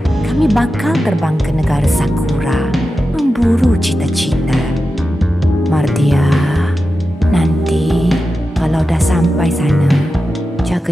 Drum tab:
CC |x---------------|----------------|----------------|
HH |xxxxxxxxxxxxxxxx|xxxxxxxxxxxxxxxx|xxxxxxxxxxxxxxxx|
SD |----o-------o---|---oo-------o---|----o-------o---|
BD |o-------o-------|o------oo-------|o-------o-------|